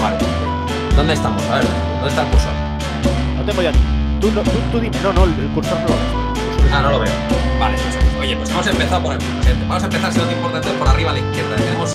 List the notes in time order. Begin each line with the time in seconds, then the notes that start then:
Already playing: D2 D3 A3
0.00 E5
0.19 E2 D3 B3 D5, snare, closed hi-hat
0.46 B4
0.67 D3 B3 A4, snare, closed hi-hat
0.91 F#2 D3 A3 F#4, kick, snare, closed hi-hat
1.17 E4
1.38 D3 A3 D4, snare, closed hi-hat
1.61 E2 D3 B3 D4, snare, closed hi-hat
2.08 D3 B3, snare, closed hi-hat
2.32 D2 D3 A3, kick, snare, closed hi-hat
2.79 D3 A3, snare, closed hi-hat
3.02 C#2 D3 B3, snare, closed hi-hat
3.50 D3 B3, snare, closed hi-hat
3.74 C2 D3 A3, kick, snare, closed hi-hat
4.22 D3 A3, snare, closed hi-hat
4.44 B1 D3 B3, snare, closed hi-hat
4.93 D3 B3, snare, closed hi-hat
5.16 F#1 D3 A3, kick, snare, closed hi-hat
5.63 D3 A3 E5, snare, closed hi-hat
5.87 A1 D3 B3 D5, snare, closed hi-hat
6.14 B4
6.35 D3 B3 A4, snare, closed hi-hat
6.58 B1 D3 A3 F#4, kick, snare, closed hi-hat
6.84 E4
7.06 D3 A3 D4, snare, closed hi-hat
7.29 C2 D3 B3 C4, snare, closed hi-hat
7.77 D3 B3, snare, closed hi-hat
8.01 D2 D3 A3, kick, snare, closed hi-hat
8.48 D3 A3, snare, closed hi-hat
8.71 E2 D3 B3, snare, closed hi-hat
9.20 D3 B3, snare, closed hi-hat
9.43 F#2 D3 A3, kick, snare, closed hi-hat
9.91 D3 A3, snare, closed hi-hat
10.14 A2 D3 B3 C5, snare, closed hi-hat
10.62 D3 B3 G4 A4 C5, muted fingered electric bass stroke, snare, closed hi-hat
10.86 G2 D3 A4, kick, snare, closed hi-hat
11.33 G2 D3, snare, closed hi-hat
11.56 G2 A2 E3, snare, closed hi-hat
11.84 D5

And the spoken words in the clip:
marearte. ¿Dónde estamos? A ver, ¿dónde está el cursor? Lo tengo yo aquí. Tú, no, tú, tú dime, no, no, el cursor no lo ves. pero El cursor es Ah, no lo veo. Vale, pues, oye, pues hemos empezado por. pues, em- vamos a empezar, si no te importa, entonces por arriba a la izquierda. Tenemos